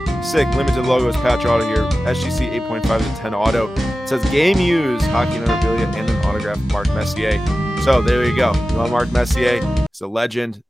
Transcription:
<<
  \new Staff \with { instrumentName = "Tenor saxophone" } { \time 4/4 \key c \dorian \tempo 4 = 97 f'4. ees'16 d'4~ d'16 b8 ees'8~ | ees'8 bes4 g8 c'4 bes8 d'8 | \key f \dorian ees'8. f'8. c'4 r8 d'8 f'8 | g'8. aes'8. ees'4 r8 c'8 ees'8 | }
  \new Staff \with { instrumentName = "Tine electric piano" } { \clef bass \time 4/4 \key c \dorian <f a b d'>4. r4. r16 <f a b d'>8 r16 | r8 <g bes c'>16 <g bes c'>16 r8 <g bes c'>16 r16 <g bes c'>16 r8 <g bes c'>16 r16 <g bes c'>16 r8 | \key f \dorian <ees g aes c'>8 r16 <ees g aes bes>8 <ees g aes c'>4. r4 r16 | <ees g aes ees'>8 r16 <ees g aes bes>8 <ees g aes c'>4. r8. <ees g bes d''>8 | }
  \new Staff \with { instrumentName = "Fretless electric bass" } { \clef bass \time 4/4 \key c \dorian c,16 r16 c,16 b,,16 c8 c,16 r8 f,,16 r16 f,,4~ f,,16 | r8 c,16 c,16 r8 c,16 r16 c,16 r8 c,16 r16 c,16 r8 | \key f \dorian f,,16 f,,16 r16 aes,,16 r16 c,16 r16 f,,16 ees,16 r16 c,16 r16 f,,8 aes,,8~ | aes,,8 d,8 r16 f,,16 f,16 r16 f,16 r16 bes,,8 r8 c,8 | }
  \new DrumStaff \with { instrumentName = "Drums" } \drummode { \time 4/4 <hh bd ss>16 hh16 hh16 <hh bd ss>16 <hh bd>16 <hh ss>16 hh16 <bd ss>16 <hh bd>16 ss16 hh16 <hh bd>16 <hh bd ss>16 hh16 <hh ss>16 <hh bd>16 | r8 <bd sn>16 <bd sn>16 r8 <bd sn>8 <bd sn>8. <bd sn>16 r16 <bd sn>8. | <cymc bd ss>8 <cymr ss>16 <bd cymr>16 <bd cymr>16 ss16 cymr16 <bd cymr ss>16 <bd cymr>16 ss16 cymr16 <bd cymr ss>16 <bd cymr>16 ss16 cymr16 <bd cymr>16 | <bd cymr ss>8 <cymr ss>16 <bd cymr>16 <bd cymr>16 ss16 cymr16 <bd cymr ss>16 <bd cymr>16 ss16 cymr16 <bd cymr ss>16 <bd cymr>16 ss16 cymr16 <bd cymr>16 | }
>>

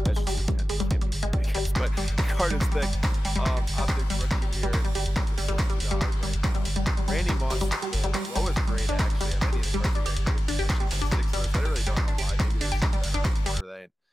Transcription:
<<
  \new Staff \with { instrumentName = "Synth arpeggio sound" } { \clef bass \time 4/4 \key c \minor \tempo 4 = 141 r16 aes16 g16 r16 g16 r16 aes16 g16 r16 g16 r16 aes16 g16 r16 g16 r16 | g16 r16 g16 r16 g16 g16 r16 g16 r16 g16 g16 r16 g16 r16 g16 g16 | r16 g16 r16 g16 g16 r16 g16 r16 g16 g16 r16 g16 r16 g16 g16 r16 | g16 r16 g16 g16 r16 g16 r16 g16 g16 r16 g16 r16 g16 g16 r16 g16 |
r16 g16 g16 r16 g16 r16 g16 g16 r16 g16 r16 g16 g16 r16 g16 r16 | r16 g16 r16 d'16 g'16 r16 g16 r16 d'16 g'16 r16 g16 r16 d'16 g'16 r16 | g16 r16 d'16 g'16 r16 g16 r16 d'16 g'16 r16 g16 r16 d'16 g'16 r16 g16 | r16 d'16 g'16 r16 g16 r16 d'16 g'16 r16 g16 r16 d'16 g'16 r16 g16 r16 | }
  \new Staff \with { instrumentName = "Sub bass" } { \clef bass \time 4/4 \key c \minor r8 g,,16 g,,16 r8 g,,16 g,,16 r8 g,,16 g,,16 r8 g,,16 g,,16 | r8 g,,16 g,,16 r8 g,,16 g,,16 r8 g,,16 g,,16 r8 g,,16 g,,16 | r8 g,,16 g,,16 r8 g,,16 g,,16 r8 g,,16 g,,16 r8 g,,16 g,,16 | r8 g,,16 g,,16 r8 g,,16 g,,16 r8 g,,16 g,,16 r8 g,,16 g,,16 |
r8 g,,16 g,,16 r8 g,,16 g,,16 r8 g,,16 g,,16 r8 g,,16 g,,16 | r8 g,,16 g,,16 r8 g,,16 g,,16 r8 g,,16 g,,16 r8 g,,16 g,,16 | r8 g,,16 g,,16 r8 g,,16 g,,16 r8 g,,16 g,,16 r8 g,,16 g,,16 | r8 g,,16 g,,16 r8 g,,16 g,,16 r8 g,,16 g,,16 r8 g,,16 g,,16 | }
  \new DrumStaff \with { instrumentName = "Drums" } \drummode { \time 4/4 <hh bd>16 hh16 hho16 hho16 <hh bd>16 hh16 hho16 hh16 <hh bd>16 hh16 hho16 hh16 <hh bd>16 hh16 hho16 hh16 | <hc hh bd cymr>16 hh16 <hho cymr>16 hh16 <hc hh bd cymr sn>16 hh16 <hho cymr>16 hh16 <hc hh bd cymr>16 hh16 <hho cymr>16 <hh cymr>16 <hc hh bd cymr sn>16 <hh cymr>16 <hho cymr>16 hh16 | <hc hh bd cymr>16 <hh cymr>16 <hho cymr>16 hho16 <hc hh bd cymr sn>16 hh16 <hho cymr>16 <hh sn>16 <hc hh bd cymr>16 <hh cymr>16 <hho cymr>16 hh16 <hc hh hho bd sn>16 hh16 <hho cymr>16 hh16 | <hc hh bd cymr>16 hh16 <hho cymr>16 hh16 <hc hh bd cymr sn>16 hh16 <hho cymr>16 hh16 <hc hh bd cymr>16 hh16 <hho cymr>16 <hh cymr>16 <hc hh bd cymr sn>16 <hh cymr>16 <hho cymr>16 hh16 |
<hc hh bd cymr>16 <hh cymr>16 <hho cymr>16 hho16 <hc hh bd cymr sn>16 hh16 <hho cymr sn>16 <hh sn>16 <hc hh cymr sn>16 <hh cymr>16 <hho cymr>16 hh16 <hc hh hho sn>16 hh16 <hho cymr>16 hh16 | <hc hh bd cymr>16 hh16 <hho cymr>16 hh16 <hc hh bd cymr sn>16 hh16 <hho cymr>16 hh16 <hc hh bd cymr>16 hh16 <hho cymr>16 <hh cymr>16 <hc hh bd cymr sn>16 <hh cymr>16 <hho cymr>16 hh16 | <hc hh bd cymr>16 <hh cymr>16 <hho cymr>16 hho16 <hc hh bd cymr sn>16 hh16 <hho cymr sn>16 <hh sn>16 <hc hh bd cymr>16 <hh cymr>16 <hho cymr>16 hh16 <hc hh hho bd cymr sn>16 hh16 <hho cymr>16 hh16 | <hc hh bd cymr>16 hh16 <hho cymr>16 hh16 <hc hh bd cymr sn>16 hh16 <hho cymr>16 hh16 <hc hh bd cymr>16 hh16 <hho cymr>16 <hh cymr>16 <hc hh bd cymr sn>16 <hh cymr>16 <hho cymr>16 hh16 | }
>>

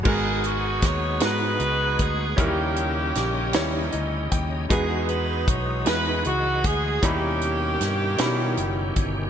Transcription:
<<
  \new Staff \with { instrumentName = "Saxophone section" } { \time 6/8 \key gis \minor \tempo 4. = 52 << { gis'8 fis'8 cis''8 b'4 gis'8 | g'2 r4 | gis'8 b'8 cis''8 b'8 fis'8 gis'8 | g'2~ g'8 r8 | } \\ { <b dis'>4. <dis' fis'>4. | <ais cis'>2 r4 | <b dis'>4. r4. | <ais cis'>2~ <ais cis'>8 r8 | } >> }
  \new Staff \with { instrumentName = "Grand piano" } { \time 6/8 \key gis \minor <gis b dis' fis' ais'>4 r8 <gis b dis' fis' ais''>4 r8 | <e g cis' dis' e' ais'>4 r8 <g cis' dis' e' cis''>4 r8 | <gis dis' fis' gis' b'>4 r8 <gis dis' e' fis' b'>4 r8 | <g cis' dis' e' b''>4 r8 <fis g cis' dis' e' b''>4 r8 | }
  \new Staff \with { instrumentName = "Grand piano" } { \clef bass \time 6/8 \key gis \minor gis,4. r4. | dis4. r8 dis''8 g''8 | e4. r4. | dis4. r4. | }
  \new Staff \with { instrumentName = "Tonewheel organ" } { \time 6/8 \key gis \minor <gis b fis' gis' a'>2. | <cis cis' g' dis''>2. | <e gis fis' dis''>2. | <b, dis cis' g'>2. | }
  \new Staff \with { instrumentName = "Fingered electric bass" } { \clef bass \time 6/8 \key gis \minor gis,,4 dis,8 gis,8 cis,8 d,8 | dis,4 ais,,8 dis,8 d,8 dis,8 | e,4 b,,8 e,8 cis,8 d,8 | dis,4 g,8 b,8 fis,,8 g,,8 | }
  \new DrumStaff \with { instrumentName = "Drums" } \drummode { \time 6/8 <cymc bd>8 hh8 <hh bd sn>8 <hh sn>8 hh8 <hh bd>8 | <hh bd>8 hh8 <hh sn>8 <hh sn>8 hh8 <hh bd>8 | <hh bd>8 hh8 <hh bd>8 <hh sn>8 hh8 <hh bd>8 | <hh bd>8 hh8 <hh sn>8 <hh sn>8 hh8 <hh bd>8 | }
>>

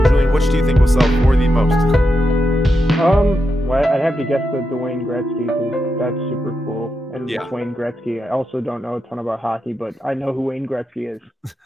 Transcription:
<<
  \new Staff \with { instrumentName = "Felt piano" } { \time 4/4 \key d \dorian \tempo 4 = 127 b'2.~ b'8 gis'8 | b'2~ b'8 d''8 r4 | e''2.~ e''8 d''8 | c''2. g'8 a'8 |
b'2.~ b'8 g'8 | b'2~ b'8 d''8 r4 | }
  \new Staff \with { instrumentName = "Ambient pad" } { \time 4/4 \key d \dorian <e b d' gis'>1~ | <e b d' gis'>1 | <d c' e' f'>1~ | <d c' e' f'>1 |
<g f' a' b'>1~ | <g f' a' b'>1 | }
  \new Staff \with { instrumentName = "808-style bass" } { \clef bass \time 4/4 \key d \dorian e,,4. e,,4 e,,4. | e,,4. e,,8 r8 e,,4. | r1 | r1 |
r1 | r1 | }
  \new DrumStaff \with { instrumentName = "Drums" } \drummode { \time 4/4 bd4 r8 bd8 sn8 bd8 r4 | bd4 r8 <hho bd>8 sn8 bd8 r4 | r4 r4 r4 r4 | r4 r4 r4 r4 |
r4 r4 r4 r4 | r4 r4 r4 r4 | }
>>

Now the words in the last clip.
Julian, which do you think will sell for the most? Um, well, I'd have to guess the Dwayne Gretzky because that's super cool. And yeah. Wayne Gretzky. I also don't know a ton about hockey, but I know who Wayne Gretzky is.